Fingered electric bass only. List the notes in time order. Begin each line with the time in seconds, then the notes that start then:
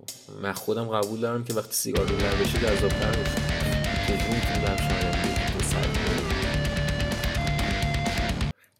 1.97 D1
2.08 D1
2.20 D1
2.32 E1
2.44 D1
2.56 F1
2.67 D1
2.79 D1
2.91 D1
3.02 D1
3.14 D1
3.26 D1
3.37 D1
3.49 E1
3.61 D1
3.72 D1
3.85 D1
3.96 G1
4.08 D1
4.20 D1
4.31 F1
4.43 D1
4.55 D1
4.67 D1
4.78 D1
4.90 E1
5.02 D1
5.13 F1
5.25 D1
5.36 D1
5.49 D1
5.60 D1
5.72 D1
5.83 D1
5.95 D1
6.07 E1
6.19 D1
6.30 F1
6.43 D1
6.54 D1
6.65 D1
6.77 D1
6.89 D1
7.00 D1
7.13 D1
7.24 E1
7.35 D1
7.48 D1
7.59 D1
7.71 G1
7.82 D1
7.94 D1
8.07 F1
8.18 D1
8.30 D1
8.41 D1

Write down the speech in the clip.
من خودم قبول دارم که وقتی سیگار رو لبشه جذابتر میشه. چجوری می‌تونی به همشه آدمی بگی که تو سطحی داره نگاه می‌کنی؟